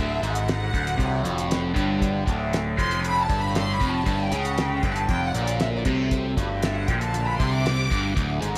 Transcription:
Already playing: D1 D2 A2 D3 A3
0.00 E5
0.22 G#1 G#2, closed hi-hat
0.29 D2 F#5
0.35 closed hi-hat
0.48 snare, closed hi-hat
0.73 D1 D2, kick, closed hi-hat
0.87 closed hi-hat
0.93 A2
0.97 C2 C3, kick, closed hi-hat
1.24 F1 F2, closed hi-hat
1.38 closed hi-hat
1.51 snare, closed hi-hat
1.55 D3
1.75 G1 G2, kick, snare, closed hi-hat
2.02 kick, closed hi-hat
2.14 D3
2.26 D1 D2, kick, closed hi-hat
2.53 snare, closed hi-hat
2.78 F1 F2 C6, kick, closed hi-hat
2.91 closed hi-hat
3.04 B5, closed hi-hat
3.22 A5
3.28 G1 G2, kick, closed hi-hat
3.38 A2 B5
3.55 C6, snare, closed hi-hat
3.75 B5
3.80 F1 F2, kick, closed hi-hat
3.91 A5
4.06 G1 G2, kick, closed hi-hat
4.25 G5
4.32 C#2 C#3, closed hi-hat
4.43 F#5, closed hi-hat
4.58 D3 G5, snare, closed hi-hat
4.75 G5
4.83 G1 G2, kick, closed hi-hat
4.92 A5, closed hi-hat
5.09 F1 F2 G5, kick, closed hi-hat
5.27 D2 F#5
5.34 A#1 A#2, closed hi-hat
5.44 D5, closed hi-hat
5.60 E5, snare, closed hi-hat
5.76 D5
5.85 C2 C3 A3, kick, closed hi-hat
6.11 kick, closed hi-hat
6.37 G1 G2, kick, closed hi-hat
6.51 D3
6.62 E5, snare, closed hi-hat
6.75 F#5
6.86 A#1 A#2 G5, kick, closed hi-hat
7.00 A5, closed hi-hat
7.13 D3, closed hi-hat
7.26 B5
7.38 C2 C3 C6, kick, closed hi-hat
7.51 D6
7.66 snare, closed hi-hat
7.72 D2
7.90 G1 G2, kick, closed hi-hat
8.15 D1 D2, kick, closed hi-hat
8.42 G#1 G#2, closed hi-hat

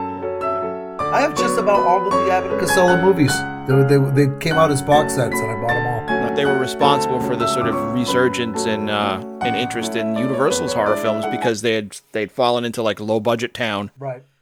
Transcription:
Already playing: F#2 A4 A5
0.22 F#3 C#4 A4
0.41 E5 E6
0.62 F#3 C#4 A4
0.99 D2 D5 D6
1.37 F#3 B3 B4 C#5 C#6
1.75 F#3 B3 B4 B5
2.11 F2 C#5 C#6
2.50 G#3 C#4 B4
2.68 G#5 G#6
2.88 F#2 F#3 C#4 A4 F#5 F#6
3.28 C#2 F#5 F#6
3.70 G#3 C#4 G#4 F5 F6
4.14 G#3 C#4 G#4
4.51 F#2 F#5 F#6
4.92 A3 C#4 F#4 A5 A6
5.32 A3 C#4 F#4 B5 B6
5.69 D2 A5 A6
6.08 A3 C#4 F#4 G#5 G#6
6.45 A3 C#4 F#4 F#5 F#6
6.81 D2 A3 C4 F#4 A4 A5
7.20 C#2 A3 C#4 F#4
7.40 E5 E6
7.61 C#2 B3 C#4 F4 D6
7.72 C#5 C#6
8.07 F#2 B4 B5
8.54 A3 C#4 F#4 A4 A5
9.01 A3 C#4 F#4
9.41 A1 F#5
9.81 A3 C#4 E4
9.98 E5
10.16 A3 C#4 E4 D5
10.33 C#5
10.50 E2 B4
10.67 C#5
10.86 G#3 D4 E4 D5
11.04 E5
11.23 G#3 D4 E4 F#5
11.42 G#5

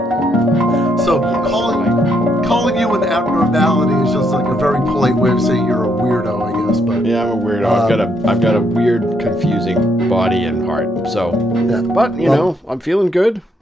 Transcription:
Already playing: A#2 A#3 C#4 A#4 C#5 D#5 F#5 A#5 C#6 C#7
0.11 F#5
0.18 C#4
0.22 A#5
0.34 A#2 F5
0.47 C#5
0.52 F3
0.60 C6
0.68 C#4
0.73 C#5
0.85 D#5
0.99 C#5
1.10 C5
1.23 F5
1.34 C6
1.46 C#5
1.60 F5
1.69 C#4
1.73 C6
1.86 A#2 F5
1.98 F3 C#5
2.11 C6
2.21 C#4
2.26 C#5
2.38 D#5
2.51 C#5
2.64 C5
2.76 F5
2.90 C6
3.02 C#5
3.15 F5
3.26 C#4 C6
3.41 A#2 F#5
3.55 F#3 D#5
3.66 C6
3.75 D#4 D#5
3.92 F5
4.06 D#5
4.19 C5
4.33 F#5
4.46 C6
4.58 D#5
4.74 F#5
4.82 D#4
4.88 C6
5.02 A#2 F#5
5.17 F#3 D#5
5.29 C6
5.39 D#4
5.44 D#5
5.58 F5
5.70 D#5
5.84 C5
5.99 F#5
6.11 C6
6.27 D#5
6.40 F#5
6.51 D#4 C6
6.69 A#2 C#5
6.96 G#4
7.22 F5
7.48 G#4
7.71 C#5
7.89 F3
8.00 F5
8.24 A#2 C#5
8.43 F3
8.50 G#4
8.76 F5
9.02 G#4
9.26 C#5
9.43 F3
9.51 F5
9.76 A#2 C#5
10.00 F#4
10.27 F#5
10.52 F#4
10.78 C#5
10.96 A#3
11.05 F#5
11.33 A#2 C#5
11.51 A#3
11.61 F#4
11.90 F#5
12.19 F#4

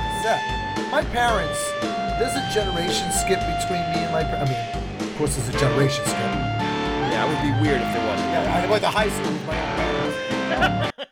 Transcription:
Already playing: D1 A5
0.23 muted picked electric bass stroke, ride
0.49 G1, kick, ride
0.76 muted picked electric bass stroke, snare, ride
1.01 D1, kick, ride
1.28 D1 D5, kick, ride
1.55 muted picked electric bass stroke, ride
1.81 C2 F5, snare, ride
2.08 D1, kick, ride
2.34 D1 G5, ride
2.61 kick, ride
2.75 snare
2.87 F1, snare, ride
3.14 D1, kick, ride
3.18 F5
3.28 snare
3.41 G#1, kick, ride
3.67 F1, ride
3.94 snare, ride
4.20 D1, kick, ride
4.46 muted picked electric bass stroke, ride
4.73 G1, kick, ride
5.00 muted picked electric bass stroke, snare, ride
5.26 D1, kick, ride
5.53 D1 D2 A2 D3 D5, kick, ride
5.79 muted picked electric bass stroke, muted distorted electric guitar stroke, ride
6.06 C2 C3 G3 C4 F5, snare, ride
6.32 D1 D2 A2, kick, ride
6.59 D1 D2 A2 D3 A5, ride
6.85 kick, ride
7.01 A5
7.11 F1 F2 C3 F3, snare, ride
7.38 D1 D2 A2, kick, ride
7.54 G5
7.64 G#1 G#2 D#3 G#3, kick, ride
7.69 F5
7.91 F1 F2 C3 F3, ride
8.17 snare, ride
8.44 D1 D2 A2 D3, kick, ride
8.71 muted picked electric bass stroke, muted distorted electric guitar stroke, ride
8.97 G1 G2 D3 G3, kick, ride
9.24 muted picked electric bass stroke, muted distorted electric guitar stroke, snare, ride
9.51 D1 D2 A2 D3, kick, ride
9.77 D1 D2 A2 D3 F4 A4 D5, kick, ride
10.04 C5, muted picked electric bass stroke, muted distorted electric guitar stroke, ride
10.30 C2 C3 G3 C4, snare, ride
10.57 D1 D2 A2, kick, ride
10.65 F5
10.81 D1 D2 A2 D5, ride
10.85 D3

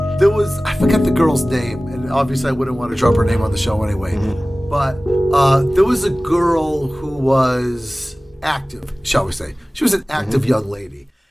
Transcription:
Already playing: F#1 D#5
0.80 F#3 B3 C#4 G#4
3.03 F#1 C#2 A#4
5.06 F#4 G#4 A#4

